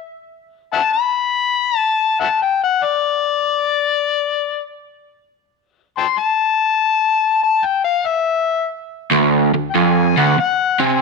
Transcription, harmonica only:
0.73 0.80 E5 medium
0.73 0.82 F#5 medium
0.73 0.92 A5 loud
0.93 1.77 B5 loud
1.77 2.16 A5 loud
2.20 2.26 E5 medium
2.20 2.28 F#5 medium
2.20 2.41 A5 loud
2.42 2.62 G5 loud
2.64 2.85 F#5 loud
2.84 4.68 D5 loud
5.98 6.05 G5 medium
5.98 6.06 A5 medium
5.98 6.20 C6 loud
6.18 7.40 A5 loud
7.43 7.66 A5 loud
7.65 7.84 G5 loud
7.84 8.08 F5 loud
8.06 8.68 E5 loud
9.70 9.78 G5 medium
9.77 10.20 G#5 medium
10.18 10.39 F#5 medium
10.40 10.82 F#5 medium
10.80 11.01 G#5 medium

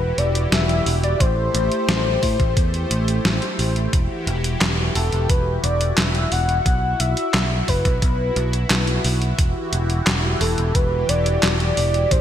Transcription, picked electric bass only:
0.00 0.11 E1 medium
0.18 0.45 E1 loud
0.52 0.80 E1 medium
0.86 1.14 E1 medium
1.20 1.48 A1 medium
1.55 1.68 A1 loud
1.89 2.16 A1 medium
2.23 2.36 A2 medium
2.40 2.53 A1 loud
2.57 2.84 E2 medium
2.91 3.18 A1 medium
3.25 3.39 A1 medium
3.59 3.86 A1 medium
3.93 4.07 E1 loud
4.27 4.55 E1 loud
4.61 4.89 E1 medium
4.95 5.09 E1 loud
5.13 5.26 E1 medium
5.29 5.57 E1 medium
5.64 5.91 E1 loud
5.98 6.25 E1 medium
6.32 6.59 E1 medium
6.66 6.93 B1 medium
7.00 7.14 B1 loud
7.34 7.61 B1 medium
7.68 7.82 F#1 medium
7.85 7.99 B1 loud
8.02 8.30 B1 loud
8.36 8.64 B1 loud
8.70 8.98 B1 medium
9.05 9.32 B1 loud
9.39 9.52 E1 loud
9.73 10.00 E1 loud
10.07 10.34 E1 medium
10.41 10.55 E1 loud
10.58 10.72 E1 medium
10.75 11.02 E1 loud
11.09 11.36 E1 loud
11.43 11.71 E1 medium
11.77 12.05 E1 medium
12.11 12.21 A1 loud

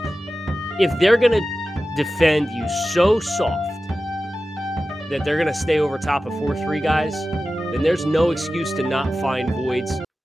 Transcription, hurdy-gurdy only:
0.06 0.27 D5 medium
0.27 0.71 D#5 medium
0.71 1.13 F5 medium
1.13 1.35 A5 medium
1.35 1.67 A#5 medium
1.67 1.77 G5 medium
1.76 1.99 A5 medium
1.99 2.20 A#5 medium
2.20 2.41 A5 medium
2.41 2.61 G5 medium
2.61 2.84 F5 medium
2.84 3.04 D#5 medium
3.04 3.26 D5 medium
3.26 3.69 F5 medium
3.69 3.90 A5 medium
3.90 4.24 G5 medium
4.24 4.34 G5 medium
4.34 4.57 A5 medium
4.57 4.90 G5 medium
4.89 5.00 D#5 medium
5.00 5.20 D5 medium
5.20 6.05 G5 medium
6.29 6.50 A5 medium
6.50 6.82 G5 medium
6.82 6.93 G5 medium
6.93 7.13 A5 medium
7.13 7.46 G5 medium
7.46 7.58 F5 medium
7.58 7.79 D#5 medium
7.79 7.99 D5 medium
7.99 8.35 D5 medium
8.35 8.42 F5 medium
8.42 8.85 D#5 medium
8.85 9.07 A5 medium
9.07 9.36 G5 medium
9.36 9.48 G5 medium
9.48 9.69 A5 medium
9.69 10.00 G5 medium
10.00 10.05 F5 medium

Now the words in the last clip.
if they're going to defend you so soft that they're going to stay over top of 4 3 guys, then there's no excuse to not find voids